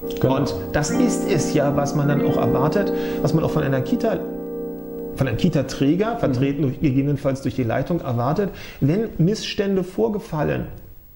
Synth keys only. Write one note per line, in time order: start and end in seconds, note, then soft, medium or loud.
0.00 0.89 F3 medium
0.00 0.90 A#3 medium
0.00 0.92 C4 medium
0.00 0.94 D4 medium
0.00 0.95 G4 medium
0.89 1.99 F3 medium
0.89 1.99 A#3 medium
0.89 2.00 C4 medium
0.94 2.01 D4 medium
0.94 2.02 G4 medium
2.04 6.88 F3 medium
2.11 6.93 A#3 medium
2.17 6.96 C4 medium
2.23 6.99 D4 medium
2.30 7.02 G4 medium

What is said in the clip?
Genau. Und das ist es ja, was man dann auch erwartet, was man auch von einer Kita von einem Kita-Träger, vertreten durch, gegebenenfalls durch die Leitung, erwartet, wenn Missstände vorgefallen